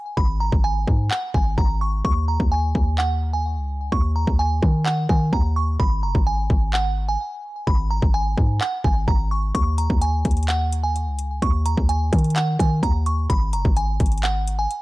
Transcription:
0.00 0.14 G#5 medium
0.17 0.51 G#1 loud
0.17 0.37 B5 loud
0.17 kick loud
0.40 0.60 A#5 medium
0.52 0.86 G#1 loud
0.52 kick loud
0.64 1.08 G#5 medium
0.88 1.10 G#2 loud
0.88 kick medium
1.11 1.31 F#5 medium
1.11 clap loud
1.34 1.57 G#1 loud
1.34 1.54 G#5 medium
1.34 kick medium
1.58 2.03 G#1 loud
1.58 1.78 A#5 medium
1.58 kick medium
1.81 2.01 C#6 medium
2.05 2.38 D#2 loud
2.05 2.24 C#6 loud
2.05 kick loud
2.28 2.48 A#5 medium
2.40 2.74 D#2 loud
2.40 kick loud
2.52 2.96 G#5 medium
2.75 3.58 D#2 loud
2.75 kick loud
2.98 3.31 F#5 medium
2.98 clap loud
3.33 3.89 G#5 medium
3.57 3.90 C#2 loud
3.92 4.26 D#2 loud
3.92 4.12 C#6 loud
3.92 kick loud
4.16 4.35 A#5 medium
4.27 4.61 D#2 loud
4.27 kick medium
4.39 4.83 G#5 loud
4.62 5.08 D#3 loud
4.62 kick loud
4.86 5.06 F#5 medium
4.86 clap loud
5.09 5.32 D#3 loud
5.09 5.29 G#5 medium
5.09 kick medium
5.33 5.78 D#2 loud
5.33 5.53 A#5 medium
5.33 kick medium
5.56 5.76 C#6 medium
5.80 6.05 G#1 loud
5.80 5.99 B5 loud
5.80 kick loud
6.03 6.14 F#1 loud
6.03 6.23 A#5 medium
6.15 6.49 G#1 loud
6.15 kick loud
6.27 6.71 G#5 medium
6.50 7.18 G#1 loud
6.50 kick loud
6.74 7.07 F#5 medium
6.74 clap loud
7.09 7.64 G#5 medium
7.67 8.01 G#1 loud
7.67 7.87 B5 loud
7.67 kick loud
7.91 8.10 A#5 medium
8.02 8.36 G#1 loud
8.02 kick loud
8.14 8.58 G#5 medium
8.38 8.60 G#2 loud
8.38 kick loud
8.61 8.81 F#5 medium
8.61 clap loud
8.84 9.07 G#1 loud
8.84 9.04 G#5 medium
8.84 kick medium
9.08 9.53 G#1 loud
9.08 9.28 A#5 medium
9.08 kick medium
9.31 9.51 C#6 medium
9.55 9.88 D#2 loud
9.55 9.74 C#6 loud
9.55 kick loud
9.55 closed hi-hat medium
9.78 9.98 A#5 medium
9.78 closed hi-hat medium
9.90 10.24 D#2 loud
9.90 kick loud
10.02 10.46 G#5 medium
10.02 closed hi-hat medium
10.25 11.09 D#2 loud
10.25 kick loud
10.25 closed hi-hat medium
10.31 closed hi-hat medium
10.37 closed hi-hat medium
10.43 closed hi-hat soft
10.48 10.82 F#5 medium
10.48 clap loud
10.48 closed hi-hat medium
10.72 closed hi-hat medium
10.84 11.39 G#5 medium
10.96 closed hi-hat medium
11.07 11.40 C#2 loud
11.19 closed hi-hat medium
11.42 11.76 D#2 loud
11.42 11.62 C#6 loud
11.42 kick loud
11.42 closed hi-hat medium
11.66 11.85 A#5 medium
11.66 closed hi-hat medium
11.77 12.11 D#2 loud
11.77 kick medium
11.89 12.33 G#5 medium
11.89 closed hi-hat medium
12.13 12.58 D#3 loud
12.13 kick loud
12.13 closed hi-hat medium
12.19 closed hi-hat medium
12.24 closed hi-hat medium
12.30 closed hi-hat soft
12.36 12.56 F#5 medium
12.36 clap loud
12.36 closed hi-hat medium
12.59 12.82 D#3 loud
12.59 12.79 G#5 medium
12.59 kick medium
12.59 closed hi-hat medium
12.83 13.28 D#2 loud
12.83 13.03 A#5 medium
12.83 kick medium
12.83 closed hi-hat medium
13.06 13.26 C#6 medium
13.06 closed hi-hat medium
13.30 13.55 G#1 loud
13.30 13.49 B5 loud
13.30 kick loud
13.30 closed hi-hat medium
13.53 13.64 F#1 loud
13.53 13.73 A#5 medium
13.53 closed hi-hat medium
13.65 13.99 G#1 loud
13.65 kick loud
13.77 14.21 G#5 medium
13.77 closed hi-hat medium
14.00 14.68 G#1 loud
14.00 kick loud
14.00 closed hi-hat medium
14.06 closed hi-hat medium
14.12 closed hi-hat medium
14.18 closed hi-hat soft
14.23 14.57 F#5 medium
14.23 clap loud
14.23 closed hi-hat medium
14.47 closed hi-hat medium
14.59 14.82 G#5 medium
14.71 closed hi-hat medium

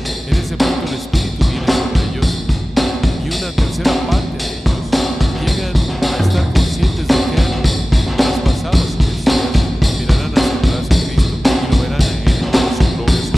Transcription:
0.05 closed hi-hat medium
0.05 tambourine medium
0.32 kick medium
0.32 closed hi-hat medium
0.32 tambourine soft
0.60 snare loud
0.60 closed hi-hat loud
0.60 tambourine medium
0.87 closed hi-hat medium
0.87 tambourine soft
1.13 kick medium
1.13 closed hi-hat medium
1.13 tambourine medium
1.41 kick medium
1.41 closed hi-hat medium
1.41 tambourine medium
1.55 snare soft
1.67 snare loud
1.67 closed hi-hat medium
1.67 tambourine medium
1.95 kick medium
1.95 closed hi-hat medium
1.95 tambourine medium
2.22 kick loud
2.22 closed hi-hat medium
2.22 tambourine medium
2.49 kick medium
2.49 closed hi-hat medium
2.49 tambourine soft
2.76 snare loud
2.76 closed hi-hat loud
2.76 tambourine medium
3.03 kick loud
3.03 closed hi-hat medium
3.03 tambourine soft
3.31 closed hi-hat medium
3.31 tambourine medium
3.58 kick medium
3.58 closed hi-hat medium
3.58 tambourine medium
3.85 snare loud
3.85 closed hi-hat medium
3.85 tambourine medium
4.12 kick loud
4.12 closed hi-hat medium
4.12 tambourine medium
4.39 closed hi-hat medium
4.39 tambourine medium
4.66 kick medium
4.66 closed hi-hat medium
4.66 tambourine soft
4.92 snare loud
4.92 closed hi-hat loud
4.92 tambourine loud
5.21 kick medium
5.21 closed hi-hat medium
5.21 tambourine soft
5.34 snare soft
5.47 kick medium
5.47 closed hi-hat medium
5.47 tambourine medium
5.75 kick medium
5.75 closed hi-hat medium
5.75 tambourine medium
5.88 snare soft
6.02 snare medium
6.02 tambourine medium
6.19 mid tom medium
6.30 tambourine medium
6.37 floor tom loud
6.55 kick loud
6.55 closed hi-hat medium
6.55 tambourine medium
6.83 kick medium
6.83 closed hi-hat medium
6.83 tambourine soft
6.97 closed hi-hat soft
7.09 snare loud
7.09 closed hi-hat medium
7.09 tambourine medium
7.37 kick medium
7.37 snare soft
7.37 closed hi-hat medium
7.37 tambourine medium
7.51 snare soft
7.64 kick medium
7.64 closed hi-hat medium
7.64 tambourine medium
7.92 kick medium
7.92 closed hi-hat medium
7.92 tambourine medium
8.07 snare soft
8.18 snare loud
8.18 closed hi-hat medium
8.18 tambourine medium
8.32 closed hi-hat soft
8.46 kick medium
8.46 closed hi-hat medium
8.46 tambourine medium
8.72 kick loud
8.72 closed hi-hat medium
8.72 tambourine medium
9.00 kick medium
9.00 closed hi-hat medium
9.00 tambourine soft
9.14 closed hi-hat soft
9.26 snare loud
9.26 closed hi-hat loud
9.26 tambourine loud
9.54 kick medium
9.54 closed hi-hat medium
9.54 tambourine medium
9.82 kick medium
9.82 closed hi-hat medium
9.82 tambourine loud
10.09 kick medium
10.09 closed hi-hat medium
10.09 tambourine medium
10.36 snare loud
10.36 closed hi-hat medium
10.36 tambourine medium
10.50 closed hi-hat medium
10.64 kick medium
10.64 closed hi-hat medium
10.64 tambourine medium
10.91 kick loud
10.91 closed hi-hat medium
10.91 tambourine medium
11.18 kick medium
11.18 closed hi-hat medium
11.18 tambourine medium
11.45 snare loud
11.45 closed hi-hat loud
11.45 tambourine loud
11.72 kick medium
11.72 closed hi-hat medium
11.72 tambourine medium
11.99 kick medium
11.99 closed hi-hat medium
11.99 tambourine loud
12.27 kick loud
12.27 closed hi-hat medium
12.27 tambourine medium
12.41 snare soft
12.53 snare loud
12.53 closed hi-hat medium
12.53 tambourine medium
12.68 closed hi-hat soft
12.80 kick medium
12.80 closed hi-hat medium
12.80 tambourine soft
13.08 kick loud
13.08 closed hi-hat medium
13.08 tambourine medium

